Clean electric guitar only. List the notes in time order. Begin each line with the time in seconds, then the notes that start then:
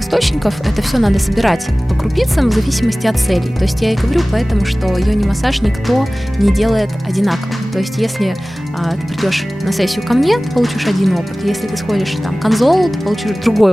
Already playing: G3 B3
0.02 E2
0.23 D3
0.44 E2
0.65 E3
1.06 G3
1.27 E2
1.48 B3
1.69 B2
1.89 D#3
2.10 B2
2.31 F#3
2.73 A3
2.94 B2
3.14 B3
3.35 B2
3.56 D#3
3.77 B2
3.98 F#3
4.39 A3
4.60 B2
4.81 B3
5.02 C3
5.23 E3
5.43 C3
5.64 A3
6.06 C4
6.27 C3
6.48 C5
6.69 C3
6.89 E3
7.10 C3
7.31 A3
7.73 C4
7.94 C3
8.14 C5
8.35 E2
8.56 D3
8.77 E2
8.98 E3
9.39 G3
9.60 E2
9.81 B3
10.02 E2
10.23 D3
10.44 E2
10.64 E3
11.06 G3
11.27 E2
11.48 B3
11.69 E2
11.89 D3
12.10 E2
12.31 E3
12.73 G3
12.94 E2
13.14 B3
13.35 E2
13.56 D3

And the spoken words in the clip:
источников, это все надо собирать по крупицам в зависимости от целей. То есть я и говорю поэтому, что йони-массаж никто не делает одинаково. То есть если а, ты придешь на сессию ко мне, ты получишь один опыт. Если ты сходишь там к Анзолу, ты получишь другой